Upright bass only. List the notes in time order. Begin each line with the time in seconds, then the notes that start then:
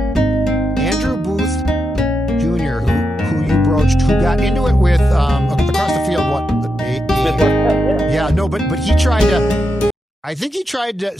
Already playing: G1
0.15 G#1
1.04 D#2
1.65 D#2
1.95 A#1
2.87 F2
3.46 G1
3.78 F1
4.66 C2
5.28 C2
5.58 D#2
6.49 A#1
7.09 A#1
7.40 G#1
8.30 D#2
8.90 D#2
9.20 A#1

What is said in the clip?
Andrew Booth Jr., who who you broached, who got into it with um, across the field. What a, a yeah. yeah, no, but but he tried to. I think he tried to.